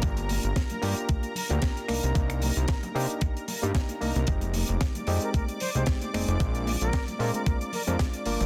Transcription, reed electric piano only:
X:1
M:4/4
L:1/16
Q:"Swing 16ths" 1/4=113
K:Bbmix
V:1 name="Reed electric piano"
[B,DFG]6 [B,DFG]4 z [B,DFG]3 [B,DEB]2 | [B,DEG]6 [B,DEG]4 z [B,DEG]3 [B,DEB]2 | [A,CEG]6 [A,CEG]4 z [A,CEG]3 [A,CEA]2 | [A,CDF]6 [A,CDF]4 z [A,CDF]3 [B,DFB]2 |]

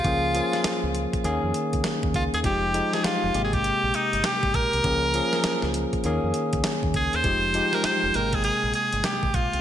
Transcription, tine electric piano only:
X:1
M:4/4
L:1/8
Q:"Swing 16ths" 1/4=100
K:Ab
V:1 name="Tine electric piano"
[F,B,DA] [F,B,DA]2 z [E,B,DA]3 z | [F,A,EG] [F,A,EG]2 [C,A,B,G]3 z2 | [F,B,DA] [F,B,DA]2 z [E,B,DA]3 z | [F,A,EG] [F,A,EG]2 [=B,,C,A,_B,g]3 z2 |]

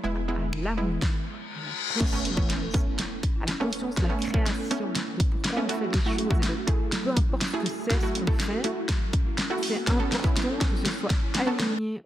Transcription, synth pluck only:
X:1
M:4/4
L:1/16
Q:1/4=122
K:A
V:1 name="Synth pluck"
[G,B,E] z [G,B,E]3 z [G,B,E]2 z8 | [A,B,C] [A,B,C] z [A,B,C]2 z [A,B,C]4- [A,B,C] z2 [A,B,C]2 z | [A,B,C] [A,B,C] z [A,B,C]2 z [A,B,C]4- [A,B,C] z2 [A,B,C] [A,EF]2 | z [A,EF] z [A,EF]2 z [A,EG]4- [A,EG] z2 [A,EG]2 z |
[A,EF] [A,EF] z [A,EA]2 z [A,EF]4- [A,EF] z2 [A,EF]2 z | [B,CA] [B,CA] z [B,CE]2 z [B,CA]4- [B,CA] z2 [B,CA]2 z |]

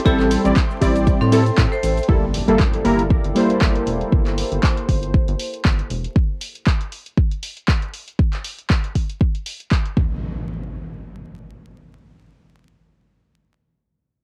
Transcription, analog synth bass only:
X:1
M:4/4
L:1/16
Q:"Swing 16ths" 1/4=118
K:Gdor
V:1 name="Analog synth bass" clef=bass
A,,,2 z A,,, z2 A,,,2 z A,,2 z A,, z A,,, z | G,,,2 z G,,, z2 G,,,2 z G,,, z2 G,,, z E,,, z | G,,,2 z G,,, z2 G,,,2 z G,,, z2 G,,, z E,,, z | z16 |
z16 | z16 | z16 |]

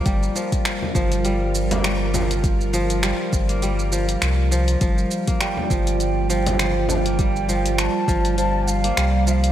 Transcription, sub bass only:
X:1
M:4/4
L:1/8
Q:"Swing 16ths" 1/4=101
K:Gm
V:1 name="Sub bass" clef=bass
G,,, z2 G,,,4- G,,,- | G,,,2 z G,,,3 C,,2 | G,,, z2 G,,,4- G,,,- | G,,,2 z G,,,3 C,,2 |]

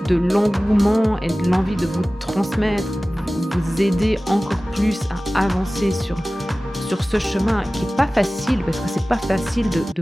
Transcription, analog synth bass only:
X:1
M:4/4
L:1/16
Q:"Swing 16ths" 1/4=121
K:Cm
V:1 name="Analog synth bass" clef=bass
C,, z3 E,, z C,, z3 G,,,4- G,,, F,, | C,, z3 E,, z C,,3 E,, z4 z G,,, | C,, z3 C,, z C,, z3 G,,,4- G,,, F,, | C,, z3 C,, z C,, z2 C,, z C,,3 B,,, z |
C,, z3 C,, z C,, z3 G,,,4- G,,, F,, |]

